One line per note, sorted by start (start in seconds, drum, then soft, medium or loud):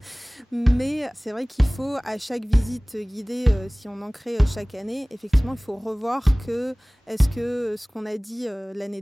0.66 kick medium
1.60 kick medium
2.53 kick medium
3.46 kick medium
4.40 kick medium
5.33 kick medium
6.27 kick medium
7.20 kick medium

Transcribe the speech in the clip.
Mais c'est vrai qu'il faut, à chaque visite guidée, euh, si on en crée euh, chaque année, effectivement, il faut revoir que est-ce que ce qu'on a dit euh, l'année